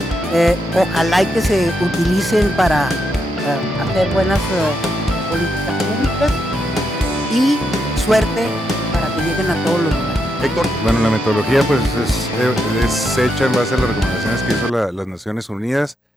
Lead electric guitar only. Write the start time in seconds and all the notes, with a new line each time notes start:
0.00 A5
0.11 E5
0.25 E5
0.73 A5
0.96 A5
1.08 D6
1.19 A5
1.69 G5
3.38 A5
3.56 D5
3.72 D5
3.89 E5
4.05 D5
4.38 B4
4.63 D5
5.11 E5
5.34 G5
5.70 F#5
6.06 E5
6.30 E5
6.53 B4
8.22 B4
8.47 D5
8.94 E5
9.19 G5
9.56 F#5
9.92 E5
10.17 E5
10.42 B4
11.36 A4
12.57 C5
13.06 E5
13.28 F#5
14.03 G5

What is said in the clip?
Eh, ojalá y que se utilicen para hacer buenas políticas públicas y suerte para que lleguen a todos los lugares. Héctor, Bueno, la metodología pues es, es hecha en base a las recomendaciones que hizo la- las Naciones Unidas.